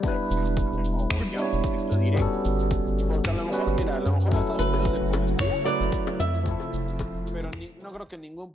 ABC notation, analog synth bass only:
X:1
M:4/4
L:1/16
Q:"Swing 16ths" 1/4=112
K:Edor
V:1 name="Analog synth bass" clef=bass
z2 E,,,3 E,,,3 E,, z2 E,,, z2 G,,2- | G,, z G,,,3 G,,,3 G,, z2 G,,, z2 F,,2- | F,, z F,,,3 F,,,3 F,, z2 F,,, z2 =F,,2- | =F,, z =F,,,3 F,,,3 F,, z2 F,,, z2 =C,, z |]